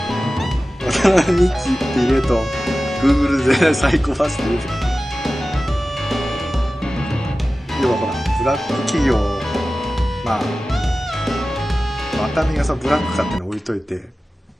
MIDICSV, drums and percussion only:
0, 0, Header, 1, 2, 480
1, 0, Start_track
1, 0, Tempo, 430416
1, 573, Time_signature, 4, 2, 24, 8
1, 14926, End_track
2, 0, Start_track
2, 0, Title_t, "Drums"
2, 100, Note_on_c, 9, 38, 63
2, 211, Note_off_c, 9, 38, 0
2, 259, Note_on_c, 9, 47, 76
2, 370, Note_off_c, 9, 47, 0
2, 408, Note_on_c, 9, 43, 107
2, 520, Note_off_c, 9, 43, 0
2, 571, Note_on_c, 9, 51, 84
2, 572, Note_on_c, 9, 36, 104
2, 576, Note_on_c, 9, 38, 31
2, 683, Note_off_c, 9, 51, 0
2, 684, Note_off_c, 9, 36, 0
2, 687, Note_off_c, 9, 38, 0
2, 900, Note_on_c, 9, 51, 62
2, 904, Note_on_c, 9, 38, 33
2, 1011, Note_off_c, 9, 51, 0
2, 1016, Note_off_c, 9, 38, 0
2, 1052, Note_on_c, 9, 51, 84
2, 1056, Note_on_c, 9, 38, 118
2, 1163, Note_off_c, 9, 51, 0
2, 1168, Note_off_c, 9, 38, 0
2, 1377, Note_on_c, 9, 51, 60
2, 1489, Note_off_c, 9, 51, 0
2, 1536, Note_on_c, 9, 36, 127
2, 1536, Note_on_c, 9, 51, 89
2, 1541, Note_on_c, 9, 38, 34
2, 1647, Note_off_c, 9, 36, 0
2, 1648, Note_off_c, 9, 51, 0
2, 1652, Note_off_c, 9, 38, 0
2, 1860, Note_on_c, 9, 51, 59
2, 1972, Note_off_c, 9, 51, 0
2, 2013, Note_on_c, 9, 51, 82
2, 2017, Note_on_c, 9, 38, 116
2, 2124, Note_off_c, 9, 51, 0
2, 2129, Note_off_c, 9, 38, 0
2, 2335, Note_on_c, 9, 51, 58
2, 2337, Note_on_c, 9, 36, 79
2, 2446, Note_off_c, 9, 51, 0
2, 2448, Note_off_c, 9, 36, 0
2, 2493, Note_on_c, 9, 51, 79
2, 2495, Note_on_c, 9, 36, 110
2, 2604, Note_off_c, 9, 51, 0
2, 2607, Note_off_c, 9, 36, 0
2, 2817, Note_on_c, 9, 51, 59
2, 2822, Note_on_c, 9, 38, 35
2, 2929, Note_off_c, 9, 51, 0
2, 2933, Note_off_c, 9, 38, 0
2, 2974, Note_on_c, 9, 51, 90
2, 2978, Note_on_c, 9, 38, 117
2, 3085, Note_off_c, 9, 51, 0
2, 3090, Note_off_c, 9, 38, 0
2, 3296, Note_on_c, 9, 51, 62
2, 3408, Note_off_c, 9, 51, 0
2, 3450, Note_on_c, 9, 36, 127
2, 3451, Note_on_c, 9, 51, 94
2, 3455, Note_on_c, 9, 38, 38
2, 3562, Note_off_c, 9, 36, 0
2, 3562, Note_off_c, 9, 51, 0
2, 3567, Note_off_c, 9, 38, 0
2, 3774, Note_on_c, 9, 51, 65
2, 3885, Note_off_c, 9, 51, 0
2, 3935, Note_on_c, 9, 51, 94
2, 3939, Note_on_c, 9, 38, 116
2, 4046, Note_off_c, 9, 51, 0
2, 4051, Note_off_c, 9, 38, 0
2, 4255, Note_on_c, 9, 36, 75
2, 4256, Note_on_c, 9, 51, 66
2, 4366, Note_off_c, 9, 36, 0
2, 4368, Note_off_c, 9, 51, 0
2, 4411, Note_on_c, 9, 36, 111
2, 4414, Note_on_c, 9, 51, 93
2, 4418, Note_on_c, 9, 38, 32
2, 4523, Note_off_c, 9, 36, 0
2, 4525, Note_off_c, 9, 51, 0
2, 4530, Note_off_c, 9, 38, 0
2, 4734, Note_on_c, 9, 51, 72
2, 4845, Note_off_c, 9, 51, 0
2, 4891, Note_on_c, 9, 51, 89
2, 4895, Note_on_c, 9, 38, 118
2, 5002, Note_off_c, 9, 51, 0
2, 5007, Note_off_c, 9, 38, 0
2, 5218, Note_on_c, 9, 51, 67
2, 5330, Note_off_c, 9, 51, 0
2, 5372, Note_on_c, 9, 36, 120
2, 5374, Note_on_c, 9, 51, 97
2, 5378, Note_on_c, 9, 38, 36
2, 5483, Note_off_c, 9, 36, 0
2, 5486, Note_off_c, 9, 51, 0
2, 5490, Note_off_c, 9, 38, 0
2, 5692, Note_on_c, 9, 51, 65
2, 5804, Note_off_c, 9, 51, 0
2, 5852, Note_on_c, 9, 51, 87
2, 5856, Note_on_c, 9, 38, 117
2, 5963, Note_off_c, 9, 51, 0
2, 5968, Note_off_c, 9, 38, 0
2, 6171, Note_on_c, 9, 51, 61
2, 6174, Note_on_c, 9, 36, 78
2, 6176, Note_on_c, 9, 38, 32
2, 6283, Note_off_c, 9, 51, 0
2, 6285, Note_off_c, 9, 36, 0
2, 6287, Note_off_c, 9, 38, 0
2, 6332, Note_on_c, 9, 51, 78
2, 6333, Note_on_c, 9, 36, 111
2, 6336, Note_on_c, 9, 38, 32
2, 6443, Note_off_c, 9, 51, 0
2, 6445, Note_off_c, 9, 36, 0
2, 6448, Note_off_c, 9, 38, 0
2, 6654, Note_on_c, 9, 51, 63
2, 6765, Note_off_c, 9, 51, 0
2, 6810, Note_on_c, 9, 51, 87
2, 6814, Note_on_c, 9, 38, 122
2, 6921, Note_off_c, 9, 51, 0
2, 6926, Note_off_c, 9, 38, 0
2, 7132, Note_on_c, 9, 51, 63
2, 7244, Note_off_c, 9, 51, 0
2, 7292, Note_on_c, 9, 36, 120
2, 7295, Note_on_c, 9, 38, 68
2, 7404, Note_off_c, 9, 36, 0
2, 7407, Note_off_c, 9, 38, 0
2, 7605, Note_on_c, 9, 48, 79
2, 7717, Note_off_c, 9, 48, 0
2, 7765, Note_on_c, 9, 47, 76
2, 7877, Note_off_c, 9, 47, 0
2, 7924, Note_on_c, 9, 45, 99
2, 8036, Note_off_c, 9, 45, 0
2, 8084, Note_on_c, 9, 43, 89
2, 8195, Note_off_c, 9, 43, 0
2, 8246, Note_on_c, 9, 51, 89
2, 8251, Note_on_c, 9, 36, 112
2, 8251, Note_on_c, 9, 38, 33
2, 8358, Note_off_c, 9, 51, 0
2, 8362, Note_off_c, 9, 36, 0
2, 8362, Note_off_c, 9, 38, 0
2, 8572, Note_on_c, 9, 51, 71
2, 8577, Note_on_c, 9, 38, 35
2, 8684, Note_off_c, 9, 51, 0
2, 8688, Note_off_c, 9, 38, 0
2, 8728, Note_on_c, 9, 51, 96
2, 8732, Note_on_c, 9, 38, 114
2, 8840, Note_off_c, 9, 51, 0
2, 8844, Note_off_c, 9, 38, 0
2, 9055, Note_on_c, 9, 51, 69
2, 9166, Note_off_c, 9, 51, 0
2, 9206, Note_on_c, 9, 51, 103
2, 9210, Note_on_c, 9, 36, 125
2, 9318, Note_off_c, 9, 51, 0
2, 9321, Note_off_c, 9, 36, 0
2, 9532, Note_on_c, 9, 51, 66
2, 9643, Note_off_c, 9, 51, 0
2, 9692, Note_on_c, 9, 51, 85
2, 9697, Note_on_c, 9, 38, 117
2, 9804, Note_off_c, 9, 51, 0
2, 9808, Note_off_c, 9, 38, 0
2, 10013, Note_on_c, 9, 36, 83
2, 10013, Note_on_c, 9, 51, 60
2, 10017, Note_on_c, 9, 38, 31
2, 10124, Note_off_c, 9, 36, 0
2, 10124, Note_off_c, 9, 51, 0
2, 10129, Note_off_c, 9, 38, 0
2, 10170, Note_on_c, 9, 36, 114
2, 10170, Note_on_c, 9, 51, 79
2, 10174, Note_on_c, 9, 38, 34
2, 10281, Note_off_c, 9, 36, 0
2, 10281, Note_off_c, 9, 51, 0
2, 10285, Note_off_c, 9, 38, 0
2, 10498, Note_on_c, 9, 51, 64
2, 10503, Note_on_c, 9, 38, 37
2, 10610, Note_off_c, 9, 51, 0
2, 10614, Note_off_c, 9, 38, 0
2, 10642, Note_on_c, 9, 51, 84
2, 10646, Note_on_c, 9, 38, 125
2, 10753, Note_off_c, 9, 51, 0
2, 10758, Note_off_c, 9, 38, 0
2, 10967, Note_on_c, 9, 51, 63
2, 11079, Note_off_c, 9, 51, 0
2, 11126, Note_on_c, 9, 36, 127
2, 11130, Note_on_c, 9, 51, 92
2, 11238, Note_off_c, 9, 36, 0
2, 11241, Note_off_c, 9, 51, 0
2, 11446, Note_on_c, 9, 51, 62
2, 11557, Note_off_c, 9, 51, 0
2, 11606, Note_on_c, 9, 51, 83
2, 11611, Note_on_c, 9, 38, 124
2, 11718, Note_off_c, 9, 51, 0
2, 11722, Note_off_c, 9, 38, 0
2, 11929, Note_on_c, 9, 36, 85
2, 11931, Note_on_c, 9, 51, 65
2, 12040, Note_off_c, 9, 36, 0
2, 12042, Note_off_c, 9, 51, 0
2, 12085, Note_on_c, 9, 51, 91
2, 12086, Note_on_c, 9, 36, 115
2, 12196, Note_off_c, 9, 51, 0
2, 12198, Note_off_c, 9, 36, 0
2, 12412, Note_on_c, 9, 51, 68
2, 12524, Note_off_c, 9, 51, 0
2, 12566, Note_on_c, 9, 51, 95
2, 12570, Note_on_c, 9, 38, 126
2, 12677, Note_off_c, 9, 51, 0
2, 12682, Note_off_c, 9, 38, 0
2, 12888, Note_on_c, 9, 51, 68
2, 13000, Note_off_c, 9, 51, 0
2, 13047, Note_on_c, 9, 51, 100
2, 13048, Note_on_c, 9, 36, 125
2, 13052, Note_on_c, 9, 38, 36
2, 13159, Note_off_c, 9, 36, 0
2, 13159, Note_off_c, 9, 51, 0
2, 13163, Note_off_c, 9, 38, 0
2, 13374, Note_on_c, 9, 51, 68
2, 13486, Note_off_c, 9, 51, 0
2, 13522, Note_on_c, 9, 51, 97
2, 13527, Note_on_c, 9, 38, 115
2, 13634, Note_off_c, 9, 51, 0
2, 13638, Note_off_c, 9, 38, 0
2, 13848, Note_on_c, 9, 51, 66
2, 13851, Note_on_c, 9, 36, 84
2, 13960, Note_off_c, 9, 51, 0
2, 13962, Note_off_c, 9, 36, 0
2, 14007, Note_on_c, 9, 38, 70
2, 14008, Note_on_c, 9, 36, 112
2, 14119, Note_off_c, 9, 38, 0
2, 14120, Note_off_c, 9, 36, 0
2, 14331, Note_on_c, 9, 38, 75
2, 14443, Note_off_c, 9, 38, 0
2, 14491, Note_on_c, 9, 48, 73
2, 14602, Note_off_c, 9, 48, 0
2, 14657, Note_on_c, 9, 48, 77
2, 14768, Note_off_c, 9, 48, 0
2, 14926, End_track
0, 0, End_of_file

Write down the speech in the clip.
渡辺美樹って入れると、Google でサイコパスって出てくる。要はほら、ブラック企業、まあ、ワタミがさ、ブラックかっての置いといて、